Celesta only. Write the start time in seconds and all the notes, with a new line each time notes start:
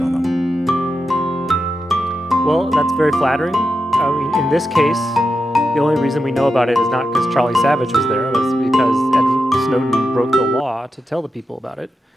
0.69 D6
1.10 C6
1.50 E6
1.91 D6
2.31 C6
2.73 C6
3.13 D6
3.54 C6
3.93 C6
4.33 A5
4.75 C6
5.16 A#5
5.55 A#5
6.76 C6
7.15 D6
7.55 C6
7.94 E6
8.35 D6
8.74 C6
9.13 C6
9.52 D6
9.93 D6
10.33 E6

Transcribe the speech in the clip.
on them. Well, that's very flattering. I mean, in this case, the only reason we know about it is not because Charlie Savage was there, but it's because Ed Snowden broke the law to tell the people about it,